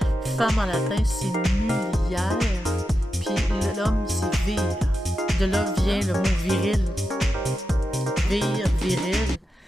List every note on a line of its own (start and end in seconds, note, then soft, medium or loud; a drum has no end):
0.00 0.10 C2 loud
0.00 2.94 D#4 medium
0.00 0.35 D#4 medium
0.00 0.65 G4 medium
0.00 0.35 G4 medium
0.00 0.35 A#4 medium
0.00 0.35 C5 loud
0.00 3.48 A#5 medium
0.00 kick loud
0.00 closed hi-hat medium
0.25 0.42 C3 medium
0.25 2.78 C5 medium
0.25 open hi-hat loud
0.38 0.51 D#4 medium
0.38 0.51 G4 medium
0.38 0.51 A#4 medium
0.38 0.51 C5 medium
0.38 closed hi-hat medium
0.49 0.58 C2 loud
0.49 kick loud
0.49 clap loud
0.49 closed hi-hat medium
0.73 0.90 C3 medium
0.73 0.88 D#4 loud
0.73 0.88 G4 medium
0.73 0.88 A#4 medium
0.73 0.88 C5 loud
0.73 cross-stick medium
0.73 open hi-hat loud
0.86 cross-stick medium
0.86 closed hi-hat soft
0.97 1.06 C2 loud
0.97 kick loud
0.97 closed hi-hat medium
1.10 open hi-hat medium
1.21 1.30 C3 medium
1.21 open hi-hat loud
1.34 1.47 D#4 medium
1.34 1.47 G4 medium
1.34 1.47 A#4 medium
1.34 1.47 F5 loud
1.34 closed hi-hat soft
1.45 1.62 C2 medium
1.45 kick loud
1.45 clap loud
1.45 closed hi-hat medium
1.69 1.78 C3 medium
1.69 1.91 D#4 loud
1.69 1.91 G4 loud
1.69 1.91 A#4 medium
1.69 1.91 F5 loud
1.69 open hi-hat loud
1.82 closed hi-hat soft
1.93 2.02 F1 loud
1.93 2.08 D#4 medium
1.93 2.08 F4 medium
1.93 6.45 F4 medium
1.93 2.08 G#4 medium
1.93 2.08 C5 medium
1.93 kick loud
1.93 closed hi-hat medium
1.93 cabasa soft
2.17 2.34 F2 medium
2.17 open hi-hat loud
2.17 cabasa medium
2.30 2.43 D#4 loud
2.30 2.43 F4 medium
2.30 2.43 G#4 medium
2.30 2.43 C5 loud
2.30 closed hi-hat medium
2.30 cabasa soft
2.38 2.50 F1 loud
2.38 6.45 D#5 medium
2.38 kick loud
2.38 clap loud
2.38 closed hi-hat medium
2.38 cabasa soft
2.42 5.77 G#5 medium
2.55 cabasa soft
2.65 2.82 F2 medium
2.65 2.87 D#4 loud
2.65 2.87 F4 medium
2.65 2.87 G#4 medium
2.65 2.87 A#4 loud
2.65 open hi-hat loud
2.65 cabasa medium
2.78 closed hi-hat medium
2.78 cabasa soft
2.89 2.98 F1 medium
2.89 kick loud
2.89 closed hi-hat medium
2.89 cabasa soft
3.02 closed hi-hat soft
3.13 3.22 F2 medium
3.13 open hi-hat loud
3.13 cabasa medium
3.26 3.46 D#4 medium
3.26 3.46 F4 medium
3.26 3.46 G#4 medium
3.26 3.46 C5 loud
3.26 closed hi-hat medium
3.26 cabasa soft
3.37 3.54 F1 loud
3.37 kick loud
3.37 clap loud
3.37 closed hi-hat medium
3.37 cabasa soft
3.50 3.71 D#4 medium
3.50 3.71 F4 medium
3.50 3.71 G#4 medium
3.50 3.71 C5 loud
3.61 3.70 F2 loud
3.61 open hi-hat loud
3.61 cabasa medium
3.74 closed hi-hat medium
3.74 cabasa soft
3.85 3.94 F1 loud
3.85 4.19 D#4 medium
3.85 4.19 F4 medium
3.85 4.19 G#4 medium
3.85 4.19 C5 loud
3.85 kick loud
3.85 closed hi-hat medium
3.85 cabasa soft
4.09 4.26 F2 medium
4.09 open hi-hat loud
4.09 cabasa medium
4.22 4.35 D#4 medium
4.22 4.35 F4 medium
4.22 4.35 G#4 medium
4.22 4.35 C5 loud
4.22 closed hi-hat medium
4.22 cabasa soft
4.33 4.42 F1 loud
4.33 kick loud
4.33 clap loud
4.33 closed hi-hat medium
4.33 cabasa soft
4.47 cabasa soft
4.57 4.74 F2 medium
4.57 4.72 D#4 medium
4.57 4.72 F4 medium
4.57 4.72 G#4 medium
4.57 4.72 C5 loud
4.57 cross-stick medium
4.57 open hi-hat loud
4.57 cabasa medium
4.70 closed hi-hat soft
4.70 cabasa soft
4.81 4.90 F1 loud
4.81 kick loud
4.81 closed hi-hat medium
4.81 cabasa soft
4.94 open hi-hat medium
5.05 5.14 F2 medium
5.05 open hi-hat loud
5.05 cabasa medium
5.18 5.31 D#4 medium
5.18 5.31 F4 medium
5.18 5.31 G#4 medium
5.18 5.31 F5 loud
5.18 closed hi-hat medium
5.18 cabasa soft
5.29 5.46 F1 loud
5.29 kick loud
5.29 clap loud
5.29 closed hi-hat medium
5.29 cabasa soft
5.53 5.62 F2 loud
5.53 5.75 D#4 loud
5.53 5.75 F4 loud
5.53 5.75 G#4 medium
5.53 5.75 F5 loud
5.53 open hi-hat loud
5.53 cabasa medium
5.66 closed hi-hat soft
5.66 cabasa soft
5.77 5.86 G1 loud
5.77 5.92 C#4 medium
5.77 5.92 G4 medium
5.77 8.33 G4 medium
5.77 5.92 A#4 medium
5.77 5.92 C#5 medium
5.77 kick loud
5.77 closed hi-hat medium
5.77 cabasa soft
6.00 6.18 G2 medium
6.00 7.45 C#5 medium
6.00 open hi-hat loud
6.00 cabasa medium
6.14 6.27 C#4 loud
6.14 6.27 G4 medium
6.14 6.27 A#4 medium
6.14 6.27 C#5 loud
6.14 closed hi-hat medium
6.14 cabasa soft
6.25 6.34 G1 loud
6.25 kick loud
6.25 clap loud
6.25 closed hi-hat medium
6.25 cabasa soft
6.39 9.36 A#5 medium
6.39 cabasa soft
6.49 6.66 G2 medium
6.49 6.71 C#4 medium
6.49 6.71 G4 medium
6.49 6.71 A#4 medium
6.49 6.71 C5 loud
6.49 open hi-hat loud
6.49 cabasa medium
6.62 closed hi-hat medium
6.62 cabasa soft
6.73 6.82 G1 medium
6.73 kick loud
6.73 closed hi-hat medium
6.73 cabasa soft
6.86 closed hi-hat soft
6.97 7.06 G2 medium
6.97 open hi-hat loud
6.97 cabasa medium
7.10 7.30 C#4 medium
7.10 7.30 G4 medium
7.10 7.31 A#4 medium
7.10 7.30 C#5 loud
7.10 closed hi-hat medium
7.10 cabasa soft
7.21 7.38 G1 loud
7.21 kick loud
7.21 clap loud
7.21 closed hi-hat medium
7.21 cabasa soft
7.34 7.55 D#4 medium
7.34 7.55 G4 medium
7.34 7.55 A#4 medium
7.34 7.55 C5 loud
7.45 7.54 C3 loud
7.45 9.36 D#4 loud
7.45 open hi-hat loud
7.45 cabasa medium
7.58 closed hi-hat medium
7.58 cabasa soft
7.69 7.78 C2 loud
7.69 8.03 D#4 medium
7.69 8.03 G4 medium
7.69 8.03 A#4 medium
7.69 8.03 C5 loud
7.69 kick loud
7.69 closed hi-hat medium
7.69 cabasa soft
7.82 closed hi-hat soft
7.93 8.10 C3 medium
7.93 open hi-hat loud
7.93 cabasa medium
8.06 8.19 D#4 medium
8.06 8.19 G4 medium
8.06 8.19 A#4 medium
8.06 8.19 C5 medium
8.06 closed hi-hat medium
8.06 cabasa soft
8.17 8.26 C2 loud
8.17 kick loud
8.17 clap loud
8.17 closed hi-hat medium
8.17 cabasa soft
8.25 9.36 C5 medium
8.30 closed hi-hat soft
8.30 cabasa soft
8.41 8.58 C3 medium
8.41 8.56 D#4 loud
8.41 8.56 G4 medium
8.41 8.56 A#4 medium
8.41 8.56 C5 loud
8.41 cross-stick medium
8.41 open hi-hat loud
8.41 cabasa medium
8.54 cross-stick medium
8.54 closed hi-hat medium
8.54 cabasa soft
8.65 8.74 C2 loud
8.65 kick loud
8.65 snare medium
8.65 closed hi-hat medium
8.65 cabasa soft
8.78 snare medium
8.78 open hi-hat medium
8.89 8.98 C3 medium
8.89 open hi-hat loud
8.89 cabasa medium
8.97 snare medium
9.02 closed hi-hat medium
9.02 cabasa soft
9.13 9.36 C2 loud
9.13 snare medium
9.13 clap loud
9.13 closed hi-hat medium
9.13 cabasa soft
9.26 snare medium
9.26 closed hi-hat soft
9.26 cabasa soft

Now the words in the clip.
femme en latin, c'est mulière, puis l'homme, c'est vir. De là vient Ah. le mot viril. Vir, viril.